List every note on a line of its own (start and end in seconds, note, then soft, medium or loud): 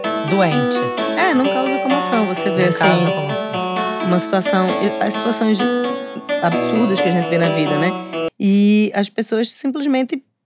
0.04 0.33 A3 medium
0.04 0.94 E4 medium
0.04 0.27 A4 medium
0.28 0.57 G4 medium
0.51 0.80 B3 medium
0.75 0.97 F#4 medium
0.98 1.26 A3 medium
0.98 1.87 C#4 medium
0.98 1.20 E4 medium
1.20 1.49 A4 medium
1.44 1.73 G3 medium
1.66 1.89 G4 medium
1.90 2.19 F#3 medium
1.90 3.71 D4 medium
1.90 2.12 F#4 medium
2.13 2.42 G4 medium
2.37 2.65 E3 medium
2.61 2.83 A4 medium
2.83 3.05 F#3 medium
2.83 3.73 D5 medium
3.06 3.29 G3 medium
3.29 3.52 A3 medium
3.54 3.75 F#3 medium
3.76 4.65 A3 medium
3.76 3.98 F#4 medium
4.00 4.28 E4 medium
4.46 4.67 D4 medium
4.68 6.48 A2 medium
4.68 4.97 C#4 medium
5.14 5.43 A3 medium
5.59 5.82 B3 medium
5.84 6.12 C#4 medium
6.29 6.51 D4 medium
6.52 6.74 B2 medium
6.52 6.80 E4 medium
6.75 6.97 C#3 medium
6.98 7.20 D3 medium
6.98 7.26 D4 medium
7.22 7.43 E3 medium
7.43 7.65 G3 medium
7.43 8.28 E4 medium
7.66 7.94 F#3 medium
8.13 8.28 E3 medium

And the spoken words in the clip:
doente. É, não causa comoção. Você vê, não assim, causa comoção. uma situação. As situações absurdas que a gente vê na vida, né? E as pessoas simplesmente